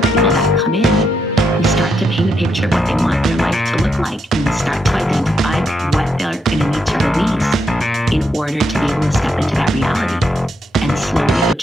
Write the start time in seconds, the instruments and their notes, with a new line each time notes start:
Already playing: string machine G#3 A#3 C#4
0.03 analog polysynth A#4, muted clean electric guitar stroke, kick, snare, clap
0.17 slap bass A#1, clean electric guitar C#4 G#4 A#4 F5, closed hi-hat
0.30 slap bass F1, muted clean electric guitar stroke, open hi-hat
0.44 slap bass G1, muted clean electric guitar stroke, closed hi-hat
0.57 string machine F3 C4
0.84 slap bass G#1, clean electric guitar D#4 G#4 C5, kick, snare, crash
1.38 slap bass G#1, clean electric guitar D#4 G#4 C5 F5, kick, snare
1.64 slap bass G#1, clean electric guitar D#4 G#4 C5 F5, kick, snare, crash
1.91 mid tom
2.05 mid tom
2.18 floor tom
2.31 floor tom
2.45 floor tom
2.58 floor tom
2.72 slap bass A#1, kick, closed hi-hat
2.86 closed hi-hat
2.99 closed hi-hat
3.11 slap bass C#2, closed hi-hat
3.25 kick, snare, clap
3.39 slap bass A#1, closed hi-hat
3.52 slap bass A#2, closed hi-hat
3.65 closed hi-hat
3.78 slap bass C#2, kick, closed hi-hat
3.92 closed hi-hat
4.05 closed hi-hat
4.19 closed hi-hat
4.32 kick, snare, clap
4.46 slap bass A#1, closed hi-hat
4.59 slap bass F1, closed hi-hat
4.73 slap bass G1, closed hi-hat
4.86 slap bass F1, kick, closed hi-hat
5.00 closed hi-hat
5.13 closed hi-hat
5.26 slap bass G#1, closed hi-hat
5.39 kick, snare, clap
5.52 slap bass F1, closed hi-hat
5.66 slap bass F2, closed hi-hat
5.79 closed hi-hat
5.92 slap bass F1, kick, closed hi-hat
6.06 closed hi-hat
6.19 closed hi-hat
6.33 closed hi-hat
6.47 kick, snare, clap
6.60 slap bass F1, closed hi-hat
6.73 slap bass G1, closed hi-hat
6.87 slap bass G#1, closed hi-hat
7.00 slap bass A#1, kick, closed hi-hat
7.14 closed hi-hat
7.27 closed hi-hat
7.40 slap bass C#2, closed hi-hat
7.53 kick, snare, clap
7.67 slap bass A#1, closed hi-hat
7.81 slap bass A#2, closed hi-hat
7.94 closed hi-hat
8.07 slap bass C#2, kick, closed hi-hat
8.21 closed hi-hat
8.34 closed hi-hat
8.48 closed hi-hat
8.61 kick, snare, clap
8.75 slap bass A#1, closed hi-hat
8.88 slap bass F1, closed hi-hat
9.01 slap bass G1, closed hi-hat
9.15 slap bass F1, kick, closed hi-hat
9.29 closed hi-hat
9.42 closed hi-hat
9.55 slap bass G#1, closed hi-hat
9.68 kick, snare, clap
9.81 slap bass F1, closed hi-hat
9.95 slap bass F2, closed hi-hat
10.08 closed hi-hat
10.22 slap bass F1, kick, closed hi-hat
10.36 closed hi-hat
10.48 closed hi-hat
10.62 closed hi-hat
10.75 kick, snare, clap
10.88 slap bass F1, closed hi-hat
11.02 slap bass G1, closed hi-hat
11.15 slap bass G#1, closed hi-hat
11.28 slap bass A#1, string machine G#3 A#3 C#4, muted clean electric guitar stroke, kick, crash
11.42 clean electric guitar F4 G#4 C#5 F5, closed hi-hat